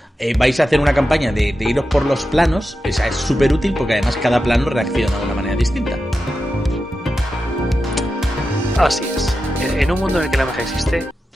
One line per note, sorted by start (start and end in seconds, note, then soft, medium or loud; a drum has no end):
0.33 0.45 F1 medium
0.33 1.10 G#3 medium
0.33 1.10 C4 medium
0.33 1.10 D#4 medium
0.33 8.72 A#4 medium
0.33 1.11 A#4 medium
0.33 4.51 G5 medium
0.33 1.10 G5 medium
0.33 kick loud
0.74 0.84 F1 medium
0.74 0.87 D#4 medium
0.74 0.87 G4 medium
0.74 0.87 G#4 medium
0.74 0.87 A#4 loud
0.87 kick loud
0.87 clap loud
1.00 1.20 F1 medium
1.00 1.13 D#4 medium
1.00 1.13 G4 medium
1.00 1.13 G#4 medium
1.00 1.13 A#4 medium
1.12 2.41 G#3 medium
1.12 2.42 C4 medium
1.12 2.42 D#4 medium
1.12 2.42 D5 medium
1.12 2.42 G5 medium
1.27 1.67 F1 medium
1.27 muted clean electric guitar stroke soft
1.39 kick loud
1.66 1.76 D#1 medium
1.66 1.86 D#4 medium
1.66 1.86 G4 medium
1.66 1.86 G#4 medium
1.66 1.86 A#4 loud
1.80 1.90 C2 soft
1.92 2.02 C2 medium
1.92 kick medium
1.92 clap loud
2.05 2.45 D#4 medium
2.05 2.45 G4 medium
2.05 2.45 G#4 medium
2.05 2.45 A#4 medium
2.19 2.30 D#1 soft
2.32 2.42 D#1 medium
2.44 2.55 F1 medium
2.44 2.60 G#3 loud
2.44 2.60 C4 medium
2.44 2.60 G4 medium
2.44 2.60 A#4 loud
2.44 kick loud
2.85 2.94 F1 medium
2.85 2.97 D#4 loud
2.85 2.97 G4 medium
2.85 2.97 G#4 medium
2.85 2.97 A#4 loud
2.97 kick loud
2.97 clap loud
3.11 3.30 F1 medium
3.11 3.24 D#4 medium
3.11 3.24 G4 medium
3.11 3.24 G#4 medium
3.11 3.24 C5 medium
3.23 4.52 G#3 medium
3.23 4.52 C4 medium
3.23 4.52 D#4 medium
3.23 4.53 A#4 loud
3.23 4.53 G5 medium
3.37 3.78 F1 medium
3.37 muted clean electric guitar stroke soft
3.50 kick loud
3.76 3.87 D#1 medium
3.76 3.96 D#4 medium
3.76 3.96 G4 medium
3.76 3.96 G#4 medium
3.76 3.97 A#4 loud
3.90 4.00 C2 soft
4.03 4.13 C2 medium
4.03 kick loud
4.03 clap loud
4.16 4.55 D#4 medium
4.16 4.55 G4 medium
4.16 4.55 G#4 medium
4.16 4.56 A#4 medium
4.29 4.40 D#1 soft
4.43 4.52 D#1 medium
4.54 4.65 A#1 loud
4.54 5.31 G#3 medium
4.54 5.31 C4 medium
4.54 5.31 D4 medium
4.54 5.31 F4 medium
4.54 5.32 A#4 medium
4.54 8.72 D6 medium
4.54 kick loud
4.81 low conga medium
4.95 5.05 A#1 medium
4.95 5.08 D4 loud
4.95 5.08 G#4 medium
4.95 5.08 A#4 loud
4.95 high conga medium
5.08 kick loud
5.08 clap loud
5.22 5.41 A#1 medium
5.22 5.34 D4 medium
5.22 5.34 G#4 medium
5.22 5.35 C5 medium
5.33 6.62 G#3 medium
5.33 6.63 C4 medium
5.33 6.63 D4 medium
5.33 6.63 F4 medium
5.33 6.63 D5 medium
5.48 5.89 A#1 medium
5.48 muted clean electric guitar stroke soft
5.61 kick loud
5.61 high conga medium
5.86 5.97 G#1 medium
5.86 6.07 D4 loud
5.86 6.07 G#4 medium
5.86 6.07 C5 loud
6.01 6.11 F2 soft
6.13 6.23 F2 medium
6.13 kick loud
6.13 clap loud
6.27 6.66 D4 medium
6.27 6.66 G#4 medium
6.27 6.66 C5 medium
6.27 high conga medium
6.40 6.51 G#1 soft
6.53 6.63 G#1 medium
6.65 6.76 A#1 loud
6.65 6.81 G#3 loud
6.65 6.81 C4 medium
6.65 6.81 D4 loud
6.65 6.81 F4 medium
6.65 6.82 A#4 loud
6.65 8.74 G5 medium
6.65 kick loud
6.92 low conga medium
7.06 7.15 A#1 loud
7.06 7.18 D4 medium
7.06 7.19 G#4 medium
7.06 7.19 C5 loud
7.06 high conga medium
7.18 kick loud
7.18 clap loud
7.32 7.51 A#1 loud
7.32 7.45 D4 medium
7.32 7.45 G#4 medium
7.32 7.45 A#4 medium
7.43 8.73 G#3 medium
7.43 8.73 C4 medium
7.43 8.73 D4 medium
7.43 8.74 F4 medium
7.43 8.74 A#4 medium
7.58 7.99 A#1 medium
7.58 muted clean electric guitar stroke soft
7.58 low conga medium
7.71 kick loud
7.71 reverse cymbal medium
7.71 high conga medium
7.85 clap soft
7.97 8.08 G#1 medium
7.97 8.17 D4 loud
7.97 8.18 G#4 medium
7.97 8.18 A#4 loud
8.23 kick loud
8.23 clap loud
8.37 8.47 A#1 loud
8.37 8.76 D4 medium
8.37 8.76 G#4 medium
8.37 8.76 A#4 medium
8.37 high conga medium
8.50 8.60 G#2 medium
8.64 8.73 G#1 medium
8.75 8.87 F1 medium
8.75 9.52 G#3 medium
8.75 9.52 C4 medium
8.75 9.52 D#4 medium
8.75 8.96 D#4 loud
8.75 8.97 G4 medium
8.75 8.97 G#4 loud
8.75 11.11 A#4 medium
8.75 9.53 A#4 loud
8.75 8.97 A#4 loud
8.75 9.52 G5 medium
8.75 11.11 G5 medium
8.75 kick loud
8.75 closed hi-hat medium
8.90 closed hi-hat medium
9.02 cross-stick medium
9.02 open hi-hat loud
9.16 9.26 F1 medium
9.16 9.36 D#4 medium
9.16 9.36 G4 medium
9.16 9.36 G#4 medium
9.16 9.36 C5 medium
9.16 closed hi-hat medium
9.28 kick loud
9.28 clap loud
9.28 closed hi-hat medium
9.43 9.62 F1 loud
9.43 closed hi-hat medium
9.54 10.83 G#3 medium
9.54 10.83 C4 medium
9.54 10.84 D#4 medium
9.54 10.84 D5 medium
9.54 10.84 G5 medium
9.54 muted clean electric guitar stroke medium
9.54 open hi-hat loud
9.69 10.09 F1 medium
9.69 muted clean electric guitar stroke soft
9.69 cross-stick medium
9.69 closed hi-hat medium
9.82 kick loud
9.82 closed hi-hat medium
9.96 closed hi-hat medium
10.08 10.18 D#1 medium
10.08 10.22 D#4 loud
10.08 10.22 G4 medium
10.08 10.22 G#4 medium
10.08 10.22 A#4 loud
10.08 open hi-hat medium
10.22 10.32 C2 soft
10.22 closed hi-hat medium
10.34 10.44 C2 medium
10.34 muted clean electric guitar stroke medium
10.34 kick loud
10.34 clap loud
10.34 closed hi-hat medium
10.48 muted clean electric guitar stroke soft
10.48 closed hi-hat medium
10.59 10.72 D#1 soft
10.59 muted clean electric guitar stroke soft
10.59 open hi-hat medium
10.74 10.84 D#1 medium
10.74 closed hi-hat medium
10.86 10.97 F1 loud
10.86 11.02 G#3 loud
10.86 11.02 C4 loud
10.86 11.07 D#4 loud
10.86 11.02 G4 medium
10.86 11.07 G4 loud
10.86 11.07 G#4 medium
10.86 11.03 A#4 loud
10.86 11.07 C5 loud
10.86 kick loud
10.86 closed hi-hat medium
11.00 closed hi-hat soft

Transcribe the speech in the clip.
eh, vais a hacer una campaña de, de iros por los planos, o sea, es súper útil porque además cada plano reacciona de una manera distinta. Así es. En un mundo en el que la magia existe,